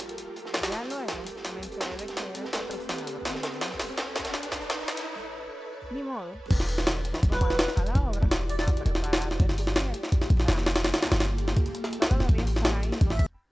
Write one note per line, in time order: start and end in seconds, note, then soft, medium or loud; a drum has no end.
0.00 0.69 F4 medium
0.00 3.58 G4 medium
0.00 0.70 A4 medium
0.00 0.70 A#4 medium
0.00 closed hi-hat medium
0.09 closed hi-hat soft
0.18 closed hi-hat medium
0.36 closed hi-hat medium
0.46 snare soft
0.54 snare loud
0.54 closed hi-hat medium
0.63 snare loud
0.63 closed hi-hat medium
0.63 closed hi-hat soft
0.72 3.59 C4 medium
0.72 3.59 A4 medium
0.72 3.59 B4 medium
0.72 snare soft
0.72 closed hi-hat medium
0.72 riser medium
0.82 snare soft
0.90 closed hi-hat medium
0.90 open hi-hat medium
1.08 snare soft
1.08 snare loud
1.08 closed hi-hat medium
1.26 closed hi-hat medium
1.36 snare soft
1.45 snare medium
1.45 closed hi-hat medium
1.62 closed hi-hat medium
1.72 closed hi-hat soft
1.81 snare loud
1.81 snare medium
1.81 closed hi-hat medium
1.90 snare soft
1.99 closed hi-hat medium
2.08 snare soft
2.08 closed hi-hat soft
2.17 snare medium
2.17 closed hi-hat medium
2.35 closed hi-hat medium
2.45 snare soft
2.53 snare medium
2.53 snare loud
2.53 closed hi-hat medium
2.71 closed hi-hat medium
2.80 closed hi-hat soft
2.89 snare medium
2.89 closed hi-hat medium
2.98 closed hi-hat soft
3.07 closed hi-hat medium
3.25 snare medium
3.25 closed hi-hat medium
3.35 snare soft
3.43 snare loud
3.43 closed hi-hat medium
3.53 closed hi-hat soft
3.61 6.48 D4 medium
3.61 6.48 A4 medium
3.61 6.48 B4 medium
3.61 6.48 C#5 medium
3.61 snare medium
3.61 closed hi-hat medium
3.70 snare soft
3.79 snare medium
3.79 closed hi-hat medium
3.79 open hi-hat medium
3.97 snare medium
3.97 snare loud
3.97 closed hi-hat medium
4.16 snare medium
4.16 snare loud
4.16 closed hi-hat medium
4.25 snare loud
4.25 closed hi-hat medium
4.34 snare medium
4.34 closed hi-hat medium
4.43 closed hi-hat medium
4.51 snare medium
4.51 closed hi-hat medium
4.61 closed hi-hat soft
4.70 snare medium
4.70 snare loud
4.70 closed hi-hat medium
4.79 snare soft
4.88 snare medium
4.88 closed hi-hat medium
4.97 snare soft
4.97 closed hi-hat medium
6.51 7.13 E1 loud
6.51 9.37 E4 medium
6.51 9.37 F#4 medium
6.51 13.27 G4 medium
6.51 9.37 D5 medium
6.51 kick loud
6.51 closed hi-hat medium
6.51 crash loud
6.60 snare soft
6.69 open hi-hat medium
6.78 snare medium
6.87 snare loud
6.87 closed hi-hat medium
7.05 closed hi-hat medium
7.14 snare soft
7.23 7.67 E1 medium
7.23 kick loud
7.23 closed hi-hat medium
7.32 7.68 B4 medium
7.32 snare soft
7.41 kick medium
7.41 closed hi-hat medium
7.50 snare soft
7.59 snare loud
7.59 closed hi-hat medium
7.68 snare soft
7.77 7.93 E1 medium
7.77 closed hi-hat medium
7.87 closed hi-hat soft
7.95 8.21 E1 loud
7.95 kick loud
7.95 closed hi-hat medium
8.13 closed hi-hat medium
8.23 8.66 E1 medium
8.23 kick loud
8.31 snare loud
8.31 closed hi-hat medium
8.49 8.56 D5 medium
8.49 closed hi-hat medium
8.59 8.64 D5 medium
8.59 snare medium
8.68 kick loud
8.68 closed hi-hat medium
8.77 closed hi-hat soft
8.86 9.38 E1 medium
8.86 closed hi-hat medium
8.95 snare medium
9.04 closed hi-hat medium
9.13 snare loud
9.22 closed hi-hat medium
9.31 snare soft
9.40 9.93 G1 medium
9.40 12.26 A#3 medium
9.40 12.26 F4 medium
9.40 13.27 A4 medium
9.40 kick loud
9.40 closed hi-hat medium
9.49 snare soft
9.58 open hi-hat medium
9.67 snare medium
9.76 snare loud
9.76 closed hi-hat medium
9.94 closed hi-hat medium
10.03 snare soft
10.12 kick loud
10.12 closed hi-hat medium
10.21 snare soft
10.30 10.46 A#1 medium
10.30 kick medium
10.30 closed hi-hat medium
10.40 snare medium
10.48 10.92 F1 loud
10.48 snare loud
10.48 closed hi-hat medium
10.58 snare soft
10.66 snare loud
10.66 closed hi-hat medium
10.76 snare loud
10.76 closed hi-hat medium
10.84 snare loud
10.84 closed hi-hat medium
10.94 snare loud
10.94 closed hi-hat medium
11.02 snare loud
11.02 closed hi-hat medium
11.12 11.55 G1 loud
11.12 snare loud
11.12 closed hi-hat medium
11.20 snare loud
11.20 closed hi-hat medium
11.38 closed hi-hat medium
11.48 snare medium
11.57 kick loud
11.57 closed hi-hat medium
11.66 closed hi-hat soft
11.75 closed hi-hat medium
11.84 snare medium
11.93 closed hi-hat medium
12.02 snare loud
12.11 12.19 G1 loud
12.11 closed hi-hat medium
12.20 12.28 D1 loud
12.20 snare soft
12.29 12.91 A1 loud
12.29 13.27 B3 medium
12.29 13.27 C4 medium
12.29 kick loud
12.29 closed hi-hat medium
12.38 snare soft
12.47 open hi-hat medium
12.56 snare medium
12.65 snare loud
12.65 closed hi-hat medium
12.83 closed hi-hat medium
12.92 snare soft
13.01 13.27 A1 medium
13.01 kick loud
13.01 closed hi-hat medium
13.10 13.27 E5 medium
13.10 snare soft
13.19 kick medium
13.19 closed hi-hat medium